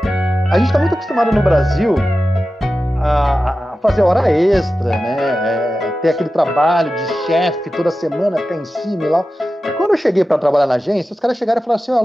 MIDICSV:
0, 0, Header, 1, 4, 480
1, 0, Start_track
1, 0, Key_signature, 5, "major"
1, 0, Tempo, 641026
1, 28, Time_signature, 4, 2, 24, 8
1, 3874, Key_signature, 4, "major"
1, 7382, End_track
2, 0, Start_track
2, 0, Title_t, "Pedal steel guitar"
2, 0, Program_c, 0, 26
2, 52, Note_on_c, 0, 73, 75
2, 58, Note_on_c, 0, 78, 99
2, 309, Note_off_c, 0, 73, 0
2, 340, Note_off_c, 0, 78, 0
2, 341, Note_on_c, 0, 76, 64
2, 343, Note_on_c, 0, 80, 86
2, 509, Note_off_c, 0, 76, 0
2, 520, Note_off_c, 0, 80, 0
2, 523, Note_on_c, 0, 78, 73
2, 526, Note_on_c, 0, 82, 95
2, 785, Note_off_c, 0, 78, 0
2, 813, Note_on_c, 0, 76, 67
2, 815, Note_off_c, 0, 82, 0
2, 820, Note_on_c, 0, 80, 79
2, 985, Note_off_c, 0, 76, 0
2, 1007, Note_off_c, 0, 80, 0
2, 1017, Note_on_c, 0, 73, 74
2, 1018, Note_on_c, 0, 78, 81
2, 1455, Note_off_c, 0, 73, 0
2, 1496, Note_off_c, 0, 78, 0
2, 1499, Note_on_c, 0, 76, 72
2, 1504, Note_on_c, 0, 73, 55
2, 1844, Note_off_c, 0, 76, 0
2, 1846, Note_off_c, 0, 73, 0
2, 3693, Note_on_c, 0, 80, 95
2, 3702, Note_on_c, 0, 76, 74
2, 3871, Note_off_c, 0, 76, 0
2, 3877, Note_off_c, 0, 80, 0
2, 3880, Note_on_c, 0, 78, 98
2, 3886, Note_on_c, 0, 71, 79
2, 4615, Note_off_c, 0, 78, 0
2, 4618, Note_off_c, 0, 71, 0
2, 4846, Note_on_c, 0, 71, 71
2, 4855, Note_on_c, 0, 76, 96
2, 5108, Note_off_c, 0, 71, 0
2, 5127, Note_on_c, 0, 69, 59
2, 5133, Note_on_c, 0, 73, 84
2, 5141, Note_off_c, 0, 76, 0
2, 5304, Note_off_c, 0, 69, 0
2, 5321, Note_off_c, 0, 73, 0
2, 5321, Note_on_c, 0, 68, 62
2, 5324, Note_on_c, 0, 71, 74
2, 5675, Note_off_c, 0, 68, 0
2, 5675, Note_off_c, 0, 71, 0
2, 7246, Note_on_c, 0, 73, 67
2, 7252, Note_on_c, 0, 76, 96
2, 7382, Note_off_c, 0, 73, 0
2, 7382, Note_off_c, 0, 76, 0
2, 7382, End_track
3, 0, Start_track
3, 0, Title_t, "Ukulele"
3, 0, Program_c, 1, 24
3, 28, Note_on_c, 1, 73, 69
3, 32, Note_on_c, 1, 66, 80
3, 36, Note_on_c, 1, 70, 82
3, 39, Note_on_c, 1, 76, 79
3, 493, Note_off_c, 1, 73, 0
3, 502, Note_on_c, 1, 73, 61
3, 504, Note_off_c, 1, 70, 0
3, 506, Note_off_c, 1, 66, 0
3, 508, Note_off_c, 1, 76, 0
3, 509, Note_on_c, 1, 66, 62
3, 513, Note_on_c, 1, 70, 62
3, 517, Note_on_c, 1, 76, 68
3, 976, Note_off_c, 1, 73, 0
3, 985, Note_on_c, 1, 73, 50
3, 988, Note_off_c, 1, 70, 0
3, 990, Note_off_c, 1, 66, 0
3, 991, Note_off_c, 1, 76, 0
3, 993, Note_on_c, 1, 66, 58
3, 997, Note_on_c, 1, 70, 55
3, 1000, Note_on_c, 1, 76, 60
3, 1267, Note_off_c, 1, 76, 0
3, 1274, Note_off_c, 1, 70, 0
3, 1276, Note_off_c, 1, 73, 0
3, 1276, Note_on_c, 1, 76, 49
3, 1280, Note_off_c, 1, 66, 0
3, 1283, Note_on_c, 1, 70, 49
3, 1289, Note_on_c, 1, 66, 49
3, 1466, Note_off_c, 1, 66, 0
3, 1467, Note_on_c, 1, 73, 65
3, 1470, Note_off_c, 1, 70, 0
3, 1470, Note_off_c, 1, 76, 0
3, 1475, Note_on_c, 1, 66, 68
3, 1479, Note_on_c, 1, 70, 67
3, 1485, Note_on_c, 1, 76, 68
3, 1752, Note_off_c, 1, 76, 0
3, 1757, Note_off_c, 1, 73, 0
3, 1761, Note_off_c, 1, 66, 0
3, 1761, Note_on_c, 1, 76, 52
3, 1763, Note_off_c, 1, 70, 0
3, 1771, Note_on_c, 1, 70, 51
3, 1776, Note_on_c, 1, 66, 41
3, 1953, Note_off_c, 1, 66, 0
3, 1953, Note_off_c, 1, 76, 0
3, 1956, Note_on_c, 1, 75, 82
3, 1958, Note_off_c, 1, 70, 0
3, 1962, Note_on_c, 1, 66, 88
3, 1963, Note_on_c, 1, 71, 86
3, 1966, Note_on_c, 1, 78, 99
3, 2421, Note_off_c, 1, 75, 0
3, 2426, Note_off_c, 1, 66, 0
3, 2430, Note_on_c, 1, 75, 59
3, 2434, Note_off_c, 1, 71, 0
3, 2435, Note_off_c, 1, 78, 0
3, 2435, Note_on_c, 1, 66, 68
3, 2437, Note_on_c, 1, 71, 68
3, 2444, Note_on_c, 1, 78, 73
3, 2893, Note_off_c, 1, 75, 0
3, 2900, Note_off_c, 1, 66, 0
3, 2902, Note_on_c, 1, 75, 67
3, 2909, Note_off_c, 1, 78, 0
3, 2909, Note_on_c, 1, 66, 64
3, 2910, Note_off_c, 1, 71, 0
3, 2913, Note_on_c, 1, 71, 76
3, 2918, Note_on_c, 1, 78, 62
3, 3184, Note_off_c, 1, 78, 0
3, 3193, Note_off_c, 1, 71, 0
3, 3193, Note_on_c, 1, 78, 55
3, 3196, Note_off_c, 1, 75, 0
3, 3199, Note_off_c, 1, 66, 0
3, 3202, Note_on_c, 1, 71, 54
3, 3210, Note_on_c, 1, 66, 53
3, 3390, Note_off_c, 1, 66, 0
3, 3390, Note_off_c, 1, 78, 0
3, 3394, Note_off_c, 1, 71, 0
3, 3396, Note_on_c, 1, 75, 72
3, 3399, Note_on_c, 1, 66, 76
3, 3403, Note_on_c, 1, 71, 70
3, 3406, Note_on_c, 1, 78, 75
3, 3661, Note_off_c, 1, 78, 0
3, 3670, Note_on_c, 1, 78, 54
3, 3675, Note_off_c, 1, 71, 0
3, 3676, Note_off_c, 1, 66, 0
3, 3683, Note_off_c, 1, 75, 0
3, 3684, Note_on_c, 1, 71, 51
3, 3685, Note_on_c, 1, 66, 46
3, 3868, Note_off_c, 1, 71, 0
3, 3868, Note_off_c, 1, 78, 0
3, 3876, Note_off_c, 1, 66, 0
3, 3877, Note_on_c, 1, 71, 74
3, 3881, Note_on_c, 1, 64, 77
3, 3885, Note_on_c, 1, 68, 72
3, 3887, Note_on_c, 1, 76, 79
3, 4152, Note_off_c, 1, 76, 0
3, 4159, Note_off_c, 1, 68, 0
3, 4161, Note_on_c, 1, 76, 53
3, 4163, Note_off_c, 1, 64, 0
3, 4163, Note_off_c, 1, 71, 0
3, 4168, Note_on_c, 1, 68, 42
3, 4172, Note_on_c, 1, 64, 42
3, 4342, Note_off_c, 1, 64, 0
3, 4344, Note_off_c, 1, 68, 0
3, 4346, Note_on_c, 1, 71, 71
3, 4349, Note_off_c, 1, 76, 0
3, 4351, Note_on_c, 1, 64, 73
3, 4353, Note_on_c, 1, 68, 74
3, 4358, Note_on_c, 1, 76, 74
3, 4618, Note_off_c, 1, 76, 0
3, 4626, Note_off_c, 1, 68, 0
3, 4627, Note_on_c, 1, 76, 50
3, 4635, Note_on_c, 1, 68, 43
3, 4636, Note_off_c, 1, 64, 0
3, 4638, Note_off_c, 1, 71, 0
3, 4645, Note_on_c, 1, 64, 40
3, 4816, Note_off_c, 1, 64, 0
3, 4823, Note_on_c, 1, 71, 53
3, 4825, Note_off_c, 1, 68, 0
3, 4825, Note_on_c, 1, 64, 63
3, 4827, Note_off_c, 1, 76, 0
3, 4834, Note_on_c, 1, 68, 62
3, 4835, Note_on_c, 1, 76, 65
3, 5097, Note_off_c, 1, 76, 0
3, 5106, Note_on_c, 1, 76, 54
3, 5111, Note_off_c, 1, 64, 0
3, 5116, Note_off_c, 1, 71, 0
3, 5120, Note_on_c, 1, 64, 45
3, 5122, Note_off_c, 1, 68, 0
3, 5296, Note_off_c, 1, 64, 0
3, 5303, Note_on_c, 1, 71, 80
3, 5305, Note_on_c, 1, 64, 81
3, 5306, Note_off_c, 1, 76, 0
3, 5311, Note_on_c, 1, 68, 95
3, 5314, Note_on_c, 1, 76, 81
3, 5783, Note_off_c, 1, 71, 0
3, 5786, Note_off_c, 1, 64, 0
3, 5786, Note_on_c, 1, 73, 89
3, 5787, Note_off_c, 1, 68, 0
3, 5789, Note_on_c, 1, 64, 94
3, 5790, Note_on_c, 1, 68, 90
3, 5791, Note_off_c, 1, 76, 0
3, 5794, Note_on_c, 1, 76, 91
3, 6068, Note_off_c, 1, 76, 0
3, 6076, Note_off_c, 1, 68, 0
3, 6077, Note_off_c, 1, 73, 0
3, 6077, Note_on_c, 1, 76, 55
3, 6079, Note_off_c, 1, 64, 0
3, 6085, Note_on_c, 1, 68, 54
3, 6092, Note_on_c, 1, 64, 45
3, 6263, Note_off_c, 1, 64, 0
3, 6264, Note_off_c, 1, 68, 0
3, 6266, Note_on_c, 1, 73, 89
3, 6268, Note_off_c, 1, 76, 0
3, 6272, Note_on_c, 1, 64, 82
3, 6273, Note_on_c, 1, 68, 97
3, 6277, Note_on_c, 1, 76, 98
3, 6543, Note_off_c, 1, 76, 0
3, 6551, Note_off_c, 1, 68, 0
3, 6552, Note_on_c, 1, 76, 50
3, 6557, Note_off_c, 1, 73, 0
3, 6558, Note_off_c, 1, 64, 0
3, 6560, Note_on_c, 1, 68, 48
3, 6567, Note_on_c, 1, 64, 43
3, 6740, Note_on_c, 1, 73, 61
3, 6742, Note_off_c, 1, 64, 0
3, 6745, Note_off_c, 1, 68, 0
3, 6749, Note_off_c, 1, 76, 0
3, 6751, Note_on_c, 1, 64, 75
3, 6754, Note_on_c, 1, 68, 69
3, 6761, Note_on_c, 1, 76, 64
3, 7029, Note_off_c, 1, 76, 0
3, 7034, Note_off_c, 1, 73, 0
3, 7035, Note_off_c, 1, 68, 0
3, 7038, Note_on_c, 1, 76, 62
3, 7039, Note_off_c, 1, 64, 0
3, 7044, Note_on_c, 1, 68, 57
3, 7049, Note_on_c, 1, 64, 54
3, 7210, Note_off_c, 1, 64, 0
3, 7213, Note_on_c, 1, 73, 82
3, 7217, Note_off_c, 1, 68, 0
3, 7218, Note_off_c, 1, 76, 0
3, 7219, Note_on_c, 1, 64, 90
3, 7226, Note_on_c, 1, 68, 93
3, 7227, Note_on_c, 1, 76, 93
3, 7382, Note_off_c, 1, 64, 0
3, 7382, Note_off_c, 1, 68, 0
3, 7382, Note_off_c, 1, 73, 0
3, 7382, Note_off_c, 1, 76, 0
3, 7382, End_track
4, 0, Start_track
4, 0, Title_t, "Upright bass"
4, 0, Program_c, 2, 32
4, 22, Note_on_c, 2, 42, 99
4, 649, Note_off_c, 2, 42, 0
4, 989, Note_on_c, 2, 37, 103
4, 1302, Note_off_c, 2, 37, 0
4, 1473, Note_on_c, 2, 42, 103
4, 1785, Note_off_c, 2, 42, 0
4, 1953, Note_on_c, 2, 35, 92
4, 2577, Note_off_c, 2, 35, 0
4, 2910, Note_on_c, 2, 42, 94
4, 3223, Note_off_c, 2, 42, 0
4, 3391, Note_on_c, 2, 42, 90
4, 3704, Note_off_c, 2, 42, 0
4, 7382, End_track
0, 0, End_of_file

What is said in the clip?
a gente está muito acostumado no Brasil a, a, fazer hora extra, né? É, ter aquele trabalho de chefe toda semana, ficar em cima e lá. Quando eu cheguei para trabalhar na agência, os caras chegaram e falaram assim: Ó, oh,